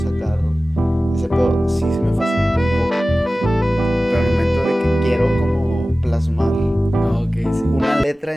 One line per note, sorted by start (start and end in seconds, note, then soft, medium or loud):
0.00 0.18 E1 medium
0.00 0.27 G3 medium
0.00 0.27 B3 medium
0.00 0.27 E4 medium
0.00 0.28 G4 medium
0.26 0.40 E1 medium
0.42 0.79 D#2 medium
0.76 1.23 E1 medium
0.76 1.24 G3 medium
0.76 1.25 B3 medium
0.76 1.25 E4 medium
0.76 1.25 G4 medium
1.30 1.45 E1 medium
1.30 1.76 G3 medium
1.30 1.77 B3 medium
1.30 1.77 E4 medium
1.30 1.78 G4 loud
1.48 1.93 E1 loud
1.81 2.14 G3 medium
1.81 2.14 B3 medium
1.81 2.14 E4 medium
1.81 2.14 A4 medium
2.02 2.16 A1 medium
2.16 2.65 G3 medium
2.16 2.65 B3 medium
2.16 2.65 E4 medium
2.16 2.66 G4 medium
2.21 2.58 E5 medium
2.37 2.51 G1 medium
2.54 2.83 E1 medium
2.54 2.89 B4 medium
2.71 3.33 G3 medium
2.71 3.34 B3 medium
2.71 3.34 E4 medium
2.71 3.34 G4 medium
2.91 2.99 A4 medium
2.91 3.00 B4 medium
2.91 3.28 D5 loud
3.08 3.22 E1 medium
3.27 3.47 B4 medium
3.41 4.03 A1 medium
3.41 3.73 G3 medium
3.41 3.73 B3 medium
3.41 3.73 E4 medium
3.41 3.74 G4 medium
3.46 3.63 A4 medium
3.62 5.67 B4 medium
3.77 4.54 G3 medium
3.77 4.55 B3 medium
3.77 4.55 E4 medium
3.77 4.56 G4 loud
4.14 4.27 E1 medium
4.30 4.59 E1 medium
4.63 5.89 G3 medium
4.63 5.90 B3 medium
4.63 5.90 E4 medium
4.63 5.90 G4 loud
4.84 5.13 D#2 medium
5.19 5.37 A1 medium
5.35 5.81 E1 medium
5.89 6.02 E1 medium
6.06 6.40 D#2 medium
6.38 6.57 E1 medium
6.38 6.87 G3 medium
6.38 6.87 B3 medium
6.38 6.87 E4 medium
6.38 6.88 G4 loud
6.60 6.74 F#1 medium
6.75 6.92 G1 medium
6.93 7.09 A1 medium
6.93 7.09 G3 medium
6.93 7.10 B3 medium
6.93 7.10 E4 medium
6.93 7.10 G4 loud
7.10 7.56 A1 loud
7.44 7.76 A3 medium
7.44 7.76 C4 medium
7.44 7.77 E4 medium
7.44 7.77 A4 medium
7.65 7.78 D#2 medium
7.79 8.04 A3 medium
7.79 8.04 C4 medium
7.79 8.04 E4 medium
7.79 8.04 A4 medium
7.79 7.90 A4 medium
7.79 7.91 C5 medium
7.79 8.04 E5 loud
8.00 8.04 C2 medium